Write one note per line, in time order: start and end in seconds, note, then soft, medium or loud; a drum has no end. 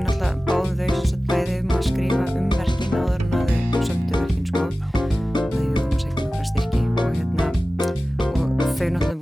0.08 0.21 E1 medium
0.08 0.46 G4 medium
0.08 0.46 E5 medium
0.08 kick medium
0.08 cross-stick loud
0.08 closed hi-hat medium
0.24 0.58 F1 medium
0.24 kick medium
0.24 closed hi-hat medium
0.47 0.56 E4 medium
0.47 0.56 F4 medium
0.47 0.56 G4 medium
0.47 0.56 A4 medium
0.47 cross-stick loud
0.47 closed hi-hat medium
0.64 0.99 C2 medium
0.64 closed hi-hat medium
0.88 0.97 E4 medium
0.88 0.97 F4 medium
0.88 0.97 G4 medium
0.88 0.97 C5 medium
0.88 kick medium
0.88 cross-stick loud
0.88 closed hi-hat medium
1.03 1.39 C2 medium
1.03 kick loud
1.03 closed hi-hat medium
1.29 1.37 E4 medium
1.29 1.37 F4 medium
1.29 1.38 G4 medium
1.29 1.38 C5 medium
1.29 cross-stick loud
1.29 closed hi-hat medium
1.45 1.66 A#1 medium
1.45 closed hi-hat medium
1.69 1.83 B1 medium
1.69 1.78 E4 medium
1.69 1.78 F4 medium
1.69 1.78 G4 medium
1.69 1.78 A4 medium
1.69 kick medium
1.69 cross-stick loud
1.69 closed hi-hat medium
1.85 2.20 C2 loud
1.85 2.47 C3 medium
1.85 kick medium
1.85 closed hi-hat medium
2.10 2.18 C4 medium
2.10 2.19 F4 medium
2.10 2.19 G4 medium
2.10 2.19 A#4 medium
2.10 cross-stick loud
2.10 closed hi-hat medium
2.26 2.61 G1 medium
2.26 2.50 A4 medium
2.26 2.50 F5 medium
2.26 closed hi-hat medium
2.51 2.90 E4 medium
2.51 2.90 C5 medium
2.51 kick medium
2.51 cross-stick loud
2.51 closed hi-hat medium
2.67 3.02 F1 medium
2.67 kick medium
2.67 snare soft
2.79 snare medium
2.92 3.00 C4 medium
2.92 3.00 D#4 medium
2.92 3.00 F4 medium
2.92 3.00 A4 medium
2.92 high tom medium
3.07 3.28 G#1 medium
3.07 kick medium
3.20 mid tom medium
3.32 3.46 A1 medium
3.32 3.40 C4 medium
3.32 3.40 D#4 medium
3.32 3.41 F4 medium
3.32 3.41 C5 medium
3.32 floor tom medium
3.40 floor tom medium
3.48 3.83 A#1 medium
3.48 4.10 A#2 medium
3.48 kick medium
3.48 crash medium
3.73 3.81 C#4 medium
3.73 3.81 F4 medium
3.73 3.81 G4 medium
3.73 3.81 A#4 medium
3.73 cross-stick loud
3.73 closed hi-hat soft
3.89 4.23 F2 medium
3.89 closed hi-hat loud
4.13 4.21 C#4 medium
4.13 4.21 F4 medium
4.13 4.22 G4 medium
4.13 4.22 A#4 medium
4.13 kick medium
4.13 cross-stick loud
4.13 closed hi-hat medium
4.29 4.64 F2 medium
4.29 kick medium
4.29 closed hi-hat medium
4.53 4.62 C#4 medium
4.53 4.62 F4 medium
4.53 4.62 G4 medium
4.53 4.62 A#4 medium
4.53 cross-stick medium
4.53 closed hi-hat medium
4.70 4.91 G1 medium
4.70 closed hi-hat medium
4.94 5.08 G#1 medium
4.94 5.02 C#4 medium
4.94 5.02 F4 medium
4.94 5.02 G4 medium
4.94 5.03 C5 medium
4.94 kick medium
4.94 cross-stick loud
4.94 closed hi-hat medium
5.10 5.45 A1 loud
5.10 5.72 A2 medium
5.10 kick medium
5.10 closed hi-hat medium
5.35 5.43 D4 medium
5.35 5.43 F4 medium
5.35 5.43 A4 medium
5.35 5.43 C5 medium
5.35 cross-stick loud
5.35 closed hi-hat medium
5.51 5.86 C2 medium
5.51 5.75 C4 soft
5.51 5.75 A4 medium
5.51 closed hi-hat medium
5.76 6.15 E4 medium
5.76 6.15 C5 medium
5.76 kick medium
5.76 cross-stick medium
5.76 closed hi-hat medium
5.91 6.26 F1 medium
5.91 kick loud
5.91 closed hi-hat medium
6.16 6.32 G4 soft
6.16 6.31 D#5 medium
6.16 cross-stick medium
6.16 closed hi-hat medium
6.32 6.53 G#1 medium
6.32 6.55 G5 medium
6.32 closed hi-hat medium
6.57 6.71 A1 medium
6.57 6.96 A4 medium
6.57 6.96 F5 medium
6.57 kick medium
6.57 cross-stick loud
6.57 closed hi-hat medium
6.73 7.07 A#1 loud
6.73 7.34 A#2 medium
6.73 kick medium
6.73 closed hi-hat medium
6.96 7.05 F4 medium
6.96 7.05 G4 medium
6.96 7.05 A#4 medium
6.96 7.05 C#5 medium
6.96 cross-stick loud
6.96 closed hi-hat medium
7.14 7.48 F2 medium
7.14 closed hi-hat medium
7.38 7.46 F4 medium
7.38 7.46 G4 medium
7.38 7.46 A#4 medium
7.38 7.47 E5 medium
7.38 kick medium
7.38 cross-stick loud
7.38 closed hi-hat medium
7.54 7.89 F2 medium
7.54 kick loud
7.54 closed hi-hat medium
7.79 7.87 F4 medium
7.79 7.87 G4 medium
7.79 7.87 A#4 medium
7.79 7.87 C5 medium
7.79 cross-stick medium
7.79 closed hi-hat medium
7.95 8.29 C#2 medium
7.95 closed hi-hat medium
8.19 8.27 F4 medium
8.19 8.27 G4 medium
8.19 8.27 A#4 medium
8.19 8.28 C5 medium
8.19 kick medium
8.19 cross-stick medium
8.19 closed hi-hat medium
8.34 8.70 C2 loud
8.34 8.96 C3 medium
8.34 kick medium
8.34 closed hi-hat medium
8.59 8.67 D4 medium
8.59 8.67 E4 medium
8.59 8.68 A#4 medium
8.59 8.68 C5 medium
8.59 cross-stick loud
8.59 closed hi-hat medium
8.76 9.11 G1 medium
8.76 closed hi-hat medium
9.00 9.09 D4 medium
9.00 9.09 E4 medium
9.00 9.09 A#4 medium
9.00 9.09 D5 medium
9.00 kick medium
9.00 cross-stick loud
9.00 closed hi-hat medium